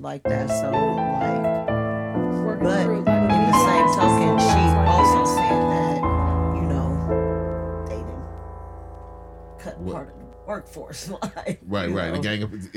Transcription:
0.25 0.72 A2 soft
0.25 0.40 C5 medium
0.50 0.74 E5 medium
0.74 1.08 E3 soft
0.74 1.08 A3 soft
0.74 1.09 E4 soft
0.74 0.98 A5 medium
0.98 1.19 G5 medium
1.21 1.55 E3 soft
1.21 1.56 A3 soft
1.21 1.56 E4 soft
1.21 1.35 F5 medium
1.44 1.58 E5 medium
1.68 2.13 A2 soft
1.68 2.83 D5 medium
2.14 2.47 F3 soft
2.14 2.48 B3 soft
2.14 2.48 D4 soft
2.61 2.94 F3 soft
2.61 2.94 B3 soft
2.61 2.95 D4 soft
3.07 3.53 G#2 medium
3.07 3.28 E5 medium
3.29 3.54 G#5 medium
3.53 3.88 E3 medium
3.53 3.88 B3 medium
3.53 3.88 D4 medium
3.53 3.75 C6 loud
3.77 3.91 B5 medium
4.01 4.48 A2 medium
4.01 4.45 E3 soft
4.01 4.45 A3 soft
4.01 4.46 C4 soft
4.01 4.33 A5 medium
4.38 4.50 G5 medium
4.49 4.97 E2 medium
4.49 4.71 G#5 medium
4.86 4.99 A5 medium
4.98 5.36 E3 medium
4.98 5.36 B3 medium
4.98 5.36 D4 medium
4.98 5.37 B5 medium
5.37 5.50 A5 medium
5.49 5.88 E3 soft
5.49 5.89 B3 soft
5.49 5.89 D4 soft
5.49 6.03 G#5 medium
6.03 9.03 A1 soft
6.03 9.03 E2 soft
6.03 9.03 C6 medium
7.07 10.07 E4 soft
7.07 10.09 A4 soft
7.07 10.11 C5 soft

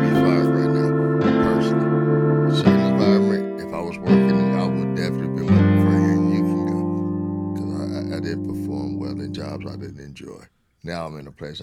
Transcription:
0.00 0.15 D3 medium
0.00 2.61 D3 medium
0.00 0.16 A3 medium
0.00 0.15 C4 medium
0.00 2.61 C4 medium
0.00 2.62 E4 medium
0.00 0.13 F4 medium
0.00 2.62 F4 medium
0.00 2.63 A4 medium
0.15 1.23 A3 soft
0.15 1.24 C4 medium
0.15 1.22 F4 medium
1.21 2.65 D3 medium
1.21 2.66 A3 medium
1.26 2.66 C4 medium
1.26 2.67 F4 medium
2.65 3.01 C3 medium
2.65 3.01 G3 medium
2.65 3.02 A#3 medium
2.65 3.00 E4 medium
3.01 4.08 G3 soft
3.01 4.09 A#3 soft
3.01 4.08 E4 medium
4.06 5.50 C3 medium
4.06 5.51 G3 medium
4.11 5.55 A#3 medium
4.11 5.54 E4 medium
5.48 9.85 G2 medium
5.52 9.88 F3 medium
5.52 9.89 A#3 medium
5.59 9.91 D4 medium

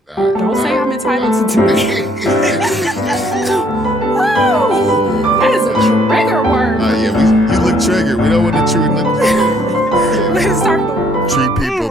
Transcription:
0.17 0.27 G3 medium
0.17 0.27 G4 medium
0.17 0.27 G5 medium
0.35 0.44 A3 medium
0.35 0.44 A4 medium
0.35 0.44 A5 medium
0.53 0.62 B3 medium
0.53 0.62 B4 medium
0.53 0.62 B5 medium
0.70 0.89 C4 medium
0.70 0.89 C5 medium
0.70 0.89 C6 medium
1.05 1.14 B3 medium
1.05 1.14 B4 medium
1.05 1.14 B5 medium
1.22 1.42 A3 medium
1.22 1.41 A4 medium
1.22 1.41 A5 medium
1.57 1.76 G2 medium
1.57 1.76 C4 medium
1.57 1.76 E4 medium
1.57 1.76 G4 medium
2.26 2.45 G2 medium
2.26 2.45 C4 medium
2.26 2.45 E4 medium
2.26 2.45 G4 medium
2.96 3.26 G2 medium
2.96 3.17 B3 soft
3.14 3.31 F#4 soft
3.14 3.31 F#5 medium
3.31 3.51 B3 soft
3.31 3.51 D4 soft
3.31 3.48 G4 soft
3.31 3.49 G5 medium
3.49 3.82 A4 medium
3.49 3.82 A5 medium
3.67 3.96 D2 medium
3.84 4.01 B4 medium
3.84 4.02 B5 medium
4.01 4.21 B3 soft
4.01 4.21 D4 soft
4.01 4.21 G4 soft
4.01 4.34 A4 medium
4.01 4.29 A5 medium
4.35 4.66 G2 medium
4.35 4.57 B3 soft
4.35 4.53 B4 medium
4.35 4.53 B5 loud
4.54 4.71 A4 medium
4.54 4.71 A5 medium
4.71 4.91 B3 soft
4.71 4.91 D4 soft
4.71 4.88 G4 medium
4.71 4.88 G5 medium
4.88 5.21 B4 medium
4.88 5.21 B5 medium
5.06 5.35 D2 medium
5.24 5.40 D5 medium
5.24 5.41 D6 medium
5.40 5.60 B3 soft
5.40 5.61 D4 soft
5.40 5.60 G4 soft
5.40 5.74 C5 medium
5.40 5.74 C6 medium
5.75 6.05 A2 medium
5.75 5.96 C#4 medium
5.75 6.08 B4 medium
5.75 6.03 B5 medium
6.09 6.29 A3 soft
6.09 6.29 C#4 soft
6.09 6.30 E4 medium
6.09 6.43 A4 medium
6.09 6.37 A5 medium
6.44 6.74 E2 medium
6.44 8.14 G4 medium
6.44 7.83 G5 medium
6.80 6.99 A3 soft
6.80 6.99 C#4 medium
6.80 6.99 E4 medium
7.14 7.42 A1 medium
7.14 7.42 A2 medium
7.49 7.77 E1 medium
7.49 7.77 E2 medium
7.83 8.02 A3 soft
7.83 8.02 C#4 soft
7.83 8.02 E4 soft
8.18 8.46 A1 medium
8.18 8.46 A2 medium
8.53 8.83 D3 medium
8.53 8.74 F#4 medium
8.53 9.02 A4 medium
8.53 9.02 A5 medium
8.87 9.06 F#3 soft
8.87 9.07 C4 soft
8.87 9.07 D4 medium
9.05 9.21 B4 medium
9.05 9.22 B5 medium
9.21 9.52 A2 medium
9.21 9.38 C5 medium
9.21 9.39 C6 medium
9.39 9.72 B4 medium
9.39 9.72 B5 medium
9.57 9.76 F#3 soft
9.57 9.76 C4 soft
9.57 9.77 D4 soft
9.74 9.91 C5 medium
9.74 9.92 C6 medium
9.91 10.20 G1 medium
9.91 10.20 G2 medium
9.91 10.41 B4 medium
9.91 10.41 B5 medium
10.26 10.54 D1 medium
10.26 10.54 D2 medium
10.43 10.60 A4 medium
10.43 10.61 A5 medium
10.61 10.80 G3 soft
10.61 10.80 B3 soft
10.61 10.80 D4 soft
10.61 10.78 G4 medium
10.61 10.78 G5 medium
10.78 11.11 A4 medium
10.78 11.12 A5 medium
10.96 11.24 G1 medium
10.96 11.24 G2 medium
11.14 11.31 B4 medium
11.14 11.31 B5 medium
11.31 11.61 D3 medium
11.31 11.62 D5 medium
11.31 11.62 D6 medium

